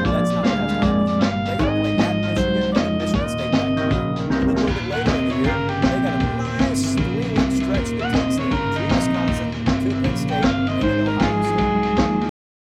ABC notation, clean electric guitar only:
X:1
M:4/4
L:1/8
Q:"Swing" 1/4=156
K:Ebmix
V:1 name="Clean electric guitar" clef=bass
[B,,F,]2 [B,,G,] [B,,G,] [B,,A,]2 [B,,G,] [B,,G,] | [A,,E,]2 [A,,F,] [A,,F,] [A,,_G,]2 [A,,F,] [A,,F,] | [E,,B,,]2 [E,,C,] [E,,C,] [E,,D,]2 [E,,C,] [E,,C,] | [E,,B,,]2 [E,,C,] [E,,C,] [E,,D,]2 [E,,C,] [E,,C,] |
[E,,B,,]2 [E,,C,] [E,,C,] [E,,D,]2 [E,,C,] [E,,C,] | [E,,B,,]2 [E,,C,] [E,,C,] [E,,D,]2 [E,,C,] [E,,C,] | [E,,B,,]2 [E,,C,] [E,,C,] [E,,D,]2 [E,,C,] [E,,C,] | [A,,E,]2 [A,,F,] [A,,F,] [A,,_G,]2 [A,,F,] [A,,F,] |]